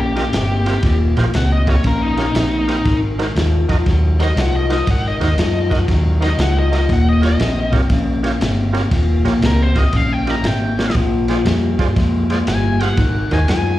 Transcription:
Already playing: A#1 D#2 C#3
0.00 G4
0.15 C#3 F4 G4 A#4 D#5, snare, ride
0.33 G1 D#2 C3, snare, ride
0.66 D#2 C3 F4 G4 A#4 C5, snare, ride
0.82 D#1 D#2 A#2, kick, snare, ride
1.17 A#1 D#2 A#2 F4 G4 A#4 C5, snare, ride
1.34 C#2 D#2 C3 F#5, snare, ride
1.52 D#5
1.66 D#2 C3 F4 G4 A#4 C#5 D#5, kick, snare, ride
1.84 A#1 D#2 C#3 A#4, kick, snare, ride
2.02 D#4
2.17 D#2 C#3 F4 G4 A#4 C#5, snare, ride
2.35 A#1 D#2 C3, snare, ride
2.67 D#2 C3 F4 G4 A#4 C5, snare, ride
2.85 G#1 G#2 D#3, kick, snare, ride
3.18 G#2 D#3 D#4 F#4 A#4 C5, snare, ride
3.35 D#2 G#2 F3, snare, ride
3.68 F2 G#2 F3 D#4 F#4 A#4 D#5, kick, snare, ride
3.86 D#2 G#2 F#3, kick, snare, ride
4.19 G#2 F#3 D#4 F#4 A#4 C5, snare, ride
4.24 D#5
4.36 C2 G#2 F3, snare, ride
4.41 F#5
4.56 D#5
4.69 G#2 F3 D#4 F#4 A#4 C5 D#5, snare, ride
4.87 G#1 G#2 D#3 F#5, kick, snare, ride
5.07 D#5
5.20 D#2 G#2 D#3 D#4 F#4 A#4 C5, snare, ride
5.24 D#5
5.37 F#2 G#2 F3, snare, ride
5.70 G#2 F3 D#4 F#4 A#4 D#5, kick, snare, ride
5.88 D#2 G#2 F#3, kick, snare, ride
6.20 G#2 F#3 D#4 F#4 A#4 C5 D#5, snare, ride
6.38 C#2 G#2 F3 F#5, snare, ride
6.59 D#5
6.71 G#2 F3 D#4 F#4 A#4 D#5, snare, ride
6.89 D#1 D#2 A#2 F#5, kick, snare, ride
7.09 D#5
7.21 D#2 A#2 F4 G4 A#4 C#5, snare, ride
7.26 D#5
7.39 A#1 D#2 C3, snare, ride
7.72 C2 D#2 C3 F4 G4 A#4 C#5, kick, snare, ride
7.90 A#1 D#2 C#3, kick, snare, ride
8.23 D#2 C#3 F4 G4 A#4 C#5, snare, ride
8.40 G1 D#2 C3, snare, ride
8.73 D#2 C3 F4 G4 A#4 C#5, snare, ride
8.91 D#1 D#2 A#2, kick, snare, ride
9.24 A#1 D#2 A#2 F4 G4 A#4 C#5, snare, ride
9.41 C#2 D#2 C3, snare, ride
9.45 A#4
9.62 C5
9.75 D#2 C3 F4 G4 A#4 D#5, kick, snare, ride
9.93 A#1 D#2 C#3 F5, kick, snare, ride
10.13 G5
10.27 D#2 C#3 F4 G4 A#4 D#5 A#5, snare, ride
10.43 G#1 D#2 C3, snare, ride
10.47 G5
10.78 D#2 C3 F4 G4 A#4 C#5, snare
10.90 snare
10.95 A#1 A#2 F3, kick, ride
11.28 A#2 F3 F4 G#4 C5 D5, snare, ride
11.45 F2 A#2 G3, snare, ride
11.78 G2 A#2 G3 F4 G#4 C5 D5, kick, snare, ride
11.96 F2 A#2 G#3, kick, snare, ride
12.30 A#2 G#3 F4 G#4 C5 D5, snare, ride
12.47 G1 A#2 G3 G#5, snare, ride
12.80 A#2 G3 F4 G#4 C5 F5 F#5, snare, ride
12.97 G#1 G#2 D#3, kick, snare, ride
13.31 D#2 G#2 D#3 F#4 A#4 C5 D#5 G#5, snare, ride
13.48 F#2 G#2 F3 G#5, snare, ride

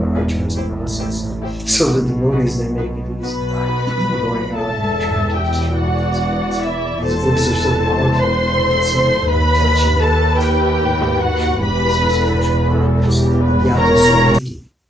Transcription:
Already playing: E1 E2
0.15 D4 G#4 B4
0.56 A1 A2 E4 G4 C5
1.00 E4 G4 C5
1.42 E4 G4 C5
1.86 B1 B2 D#4 F#4 B4
2.32 D#4 F#4 B4
2.78 D#4 F#4 B4
3.23 B1 B2 D#4 F#4 B4 B5
3.67 D#4 F#4 B4
4.12 D#4 F#4 B4
4.54 E1 E2 A4 E5 A5
5.36 G4 G5
5.75 F#4 D5 F#5
6.60 E4 E5
7.03 E1 E2 A4 C5 A5
7.43 B4
7.80 C5
8.17 B4 C5 C6
8.55 A4
8.92 A4
9.27 D#2 B4 B5
10.00 A4 A5
10.37 G4 G5
11.19 F#4 F#5
11.61 E1 E2 G4 B4 B5
12.02 A4
12.39 B4
12.72 A4
13.07 G4
13.42 B4
13.77 E1 E2 A#4 C#5 A#5

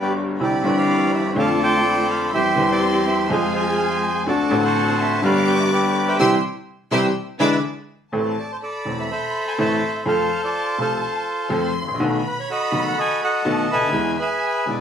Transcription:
Already playing: G1 G2 D3 G3 B3 D4 G4 B4 D5 D6
0.38 C2 C3 D3 G3 C4 D4 E4 B5
0.42 G4 D5
0.62 G1 G2 D3 E3 G3 C4 D4
0.66 E3
0.78 D5 F5
1.15 E5
1.34 F2 D3 F3 A3 C4 D4 F4
1.38 F4 A4 D5 F5 A5
1.63 C5 D5 G5
1.84 B5
2.10 F5
2.32 E2 E3 G3 C4 E4 G4 C5 E5 C6
2.56 E2 E3 G3 C4 E4 G4
2.72 G4 D5
3.07 E5
3.28 F2 F3 G#3 C4 F4 G#4 C5 F5 G#5
3.32 G#4
3.55 G#4 C5 F5
4.25 D2 D3 A3 C4 D4 F#4 A4 D5 A5
4.49 A1 A2 D3 A3 C4 D4 F#4
4.64 A4 C5 F#5
5.01 E5
5.22 G1 G2 D3 G3 B3 D4 G4 B4 D5 F5 D6
5.47 G5
5.59 E5
5.72 G4 B4 D5
6.08 G4 C5 E5
6.18 C3 E3 G3 C4 E4 G4 C5 E5 G5 C6 E6
6.91 C3 E3 G3 C4 E4 G4 C5 E5 G5 C6 E6
7.39 D3 E3 G#3 D4 E4 G#4 B4 D5 E5 B5 D6 E6
8.12 A1 A2 E3 A3 C4 A4 A5
8.40 D5
8.52 C5
8.63 A4 D5 B5
8.85 E1 E2 E3 A3 C4 A4
9.00 E5
9.11 A4 C5 E5
9.48 G#5
9.58 A1 A2 E3 A3 C4 A4 C5 E5 A5
9.96 E5 B5
10.05 F2 F3 A3 C4 A4 C5 F5 A5
10.45 F4 A4 D5
10.78 C2 C3 F3 A3 C4 F4 A4 C5
11.49 F2 F3 A3 C4 A4 C6
11.82 G#1
11.88 A1
11.94 A#1
11.99 B1 B2 D#3 A3 B3 F#4 B5
12.27 B4
12.39 C#5
12.50 F#4 A4 D#5
12.71 F#1 F#2 D#3 A3 B3 F#4
12.88 F#5
12.99 D#5 G#5
13.22 A4 D#5 F#5
13.44 B1 B2 D#3 A3 B3 F#4 A5
13.71 C#2 B4 E5 G#5
13.80 D2
13.87 D#2
13.92 E2 E3 G#3 B3 G#4 G#5
14.19 G#4 B4 E5
14.66 B1 B2 E3 G#3 B3 G#4
14.70 D5

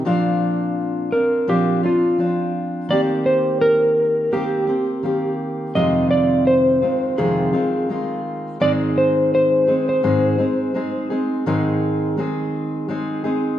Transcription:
0.05 A#2 F3 C4 D4 F4
1.12 C4 D4 F4 A#4
1.47 A#2 F3 C4 D4 F4 G4
1.83 C4 D4 F4
2.18 F3 C4 D4 F4
2.89 D#3 A#3 C4 G4 D5
3.26 C5
3.61 A#4
4.32 D#3 A#3 C4 G4
4.67 A#3 C4 G4
5.03 D#3 A#3 C4 G4
5.75 F2 C3 D#3 G#3 C4 F4 D#5
6.11 D5
6.47 C5
6.82 D#3 G#3 C4 F4
7.17 F2 C3 D#3 G#3 C4 F4 G#4
7.53 D#3 G#3 C4 F4
7.89 D#3 G#3 C4 F4
8.60 G#2 D#3 G#3 C4 D#4 G#4 D5
8.98 C5
9.35 C5
9.67 G#3 C4 D#4 G#4
9.89 C5
10.03 G#2 D#3 G#3 C4 D#4 G#4
10.38 G#3 C4 D#4 G#4
10.74 G#3 C4 D#4 G#4
11.10 G#3 C4 D#4 G#4
11.46 G#2 D#3 G#3 C4 D#4 G#4
12.17 G#3 C4 D#4 G#4
12.88 G#3 C4 D#4 G#4
13.24 G#3 C4 D#4 G#4

